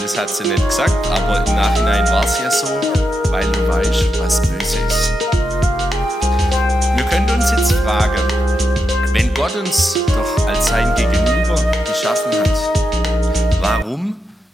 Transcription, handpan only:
0.15 G4
0.44 F4
0.58 D#4
0.87 G#4
1.16 A#4
1.46 D#5
1.76 G#4
1.93 D#5
2.23 A#4
2.53 G#4
2.82 D#4
2.95 D#4
3.25 G#4
3.55 A#4
3.84 D#5
4.14 G#4
4.31 D#5
4.61 A#4
4.73 A#4
4.91 D#5
5.21 A#4
5.33 F4
5.62 G4
5.92 G#4
6.22 C5
6.52 C5
6.69 C5
6.98 G#4
7.28 G4
7.57 F4
7.70 F4
8.00 G4
8.30 G#4
8.59 C5
8.89 C5
9.06 C5
9.36 G#4
9.66 G4
9.95 F4
10.08 D#4
10.37 G#4
10.67 A#4
10.97 D#5
11.26 D#5
11.43 D#5
11.73 A#4
12.03 G#4
12.32 D#4
12.45 D#4
12.75 G#4
13.05 A#4
13.34 D#5
13.64 D#5

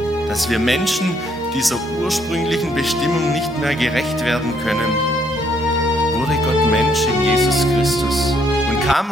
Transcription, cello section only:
Already playing: D#3
0.83 D#3
1.73 D#3
2.62 D#3
3.53 D#3
4.49 D#3
5.39 D#3
6.23 D#3
7.09 C#3
7.95 C#3
8.80 C#3

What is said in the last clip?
Dass wir Menschen dieser ursprünglichen Bestimmung nicht mehr gerecht werden können, wurde Gott Mensch in Jesus Christus und kam